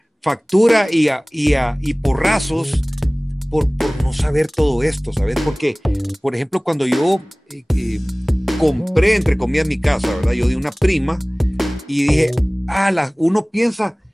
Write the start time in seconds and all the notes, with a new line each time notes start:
0.30 closed hi-hat
0.49 closed hi-hat
0.69 finger snap, snare, closed hi-hat
0.88 closed hi-hat
1.08 closed hi-hat
1.27 closed hi-hat
1.47 F#1, kick, closed hi-hat
1.86 closed hi-hat
2.05 F#1, kick, closed hi-hat
2.25 finger snap, snare, closed hi-hat
2.44 closed hi-hat
2.54 C#3
2.64 closed hi-hat
2.73 F#1, kick
2.83 closed hi-hat, open hi-hat
2.88 closed hi-hat
2.93 closed hi-hat
2.98 closed hi-hat
3.03 F#1, kick, closed hi-hat
3.41 closed hi-hat
3.61 F#1, kick, closed hi-hat
3.81 finger snap, snare, closed hi-hat
3.90 G1
4.00 F#1, kick, closed hi-hat
4.19 F#1, kick, closed hi-hat
4.39 closed hi-hat
4.44 closed hi-hat
4.49 closed hi-hat
4.54 closed hi-hat
4.58 G1, kick, closed hi-hat
4.97 closed hi-hat
5.17 G1, kick, closed hi-hat
5.36 finger snap, snare, closed hi-hat
5.56 closed hi-hat
5.75 closed hi-hat
5.85 G2, kick
5.95 closed hi-hat, open hi-hat
6.00 closed hi-hat
6.05 closed hi-hat
6.09 closed hi-hat
6.14 closed hi-hat
6.53 closed hi-hat
6.73 closed hi-hat
6.92 finger snap, snare, closed hi-hat
7.12 closed hi-hat
7.31 closed hi-hat
7.51 closed hi-hat
7.70 B1, kick, closed hi-hat, crash
8.09 closed hi-hat
8.28 B1, kick, closed hi-hat
8.48 finger snap, snare, closed hi-hat
8.68 closed hi-hat
8.77 F#3
8.87 closed hi-hat
8.97 B1, kick
9.06 closed hi-hat, open hi-hat
9.11 closed hi-hat
9.16 closed hi-hat
9.21 closed hi-hat
9.26 B1, kick, closed hi-hat
9.65 closed hi-hat
9.84 B1, kick, closed hi-hat
10.04 finger snap, snare, closed hi-hat
10.14 C#2
10.23 B1, kick, closed hi-hat
10.43 B1, kick, closed hi-hat
10.62 closed hi-hat
10.67 closed hi-hat
10.72 closed hi-hat
10.77 closed hi-hat
10.82 B1, kick, closed hi-hat
11.21 closed hi-hat
11.40 B1, kick, closed hi-hat
11.60 finger snap, snare, closed hi-hat
11.79 closed hi-hat
11.99 closed hi-hat
12.08 B2, kick
12.18 closed hi-hat, open hi-hat
12.23 closed hi-hat
12.28 closed hi-hat
12.33 closed hi-hat
12.38 B1, kick, closed hi-hat